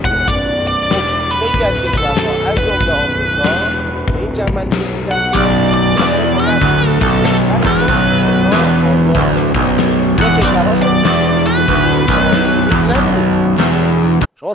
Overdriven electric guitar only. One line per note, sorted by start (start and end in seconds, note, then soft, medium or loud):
5.35 5.97 B1 loud
5.97 6.60 E2 medium
6.61 7.00 D2 loud
7.01 7.63 B1 medium
7.64 7.87 E2 loud
7.88 8.50 B1 medium
8.52 9.14 E2 loud
9.15 9.53 D2 medium
9.55 10.17 B1 medium
10.18 10.41 E2 loud
10.42 11.04 B1 loud
11.05 11.67 E2 loud
11.68 12.06 D2 loud
12.08 12.70 B1 loud
12.71 12.94 E2 loud
12.94 13.57 B1 medium
13.58 14.20 E2 loud
14.21 14.26 D2 medium